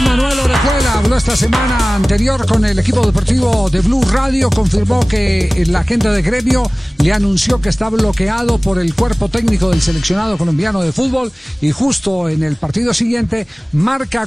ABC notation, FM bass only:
X:1
M:4/4
L:1/16
Q:"Swing 16ths" 1/4=121
K:F#m
V:1 name="FM bass" clef=bass
D,,,3 D,,3 D,, D,,3 z D,, z2 A,,,2 | F,,3 F,,3 F,, F,,3 F,, F,, z2 F,,,2- | F,,,3 F,,3 F,, F,,3 E,, C,,3 D,, z | z16 |
z16 | z16 | z16 |]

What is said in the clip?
Manuel Orejuela habló esta semana anterior con el equipo deportivo de Blue Radio, confirmó que la gente de gremio le anunció que está bloqueado por el cuerpo técnico del seleccionado colombiano de fútbol y justo en el partido siguiente marca